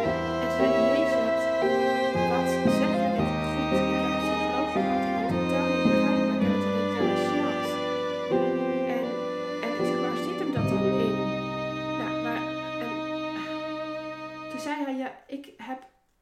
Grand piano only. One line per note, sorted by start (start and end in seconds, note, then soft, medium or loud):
0.05 0.56 E2 soft
0.58 1.58 A#3 soft
0.58 1.59 C4 soft
0.58 1.59 G4 soft
1.62 2.10 A#3 soft
1.62 2.10 C4 soft
1.62 2.10 G4 soft
2.15 2.65 F2 soft
2.65 3.14 G#3 soft
2.65 3.14 C4 soft
2.65 3.14 C5 soft
3.18 3.69 D#2 soft
3.71 4.71 G3 soft
3.71 4.71 C4 soft
3.71 4.71 C5 soft
4.75 5.25 G3 soft
4.75 5.25 C4 soft
4.75 5.25 C5 soft
5.29 5.83 F2 soft
5.85 6.37 G#3 soft
5.85 6.38 C4 soft
5.85 6.38 C5 soft
6.41 6.99 G2 soft
7.00 8.26 F3 soft
7.00 8.26 B3 soft
7.00 8.26 G4 soft
8.30 9.75 F3 soft
8.30 9.75 B3 soft
8.30 9.75 G4 soft
9.79 10.51 F3 soft
9.79 10.51 B3 soft
9.79 10.51 G4 soft
10.56 14.68 C2 soft
10.63 14.68 C3 soft
10.71 14.68 G3 soft
10.78 14.68 C4 soft
10.84 14.68 G4 soft
10.91 14.68 C5 soft